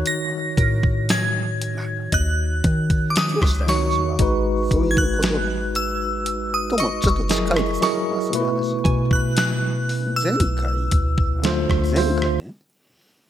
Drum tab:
HH |x-x-x-x-x-xxx-o-|x-x-x-x-x-xxx-o-|x-x-x-o-x-x-x-o-|
SD |----o-------oro-|----o-------oro-|----o-------or-r|
BD |--oo----o-oo-o--|o-oo-------o----|--oo----o-oo-o--|